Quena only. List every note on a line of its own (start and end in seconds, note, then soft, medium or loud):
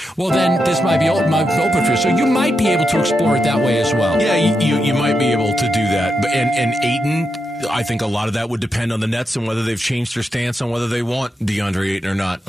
0.28 0.58 E5 medium
0.57 0.71 C5 medium
0.72 0.86 E5 medium
0.87 1.15 E5 medium
1.15 1.30 D5 medium
1.30 1.45 E5 medium
1.46 2.31 F5 medium
2.65 2.97 F5 medium
2.96 3.09 C5 medium
3.10 3.23 D5 medium
3.24 3.51 F5 medium
3.55 4.67 D5 medium
5.01 8.06 F5 medium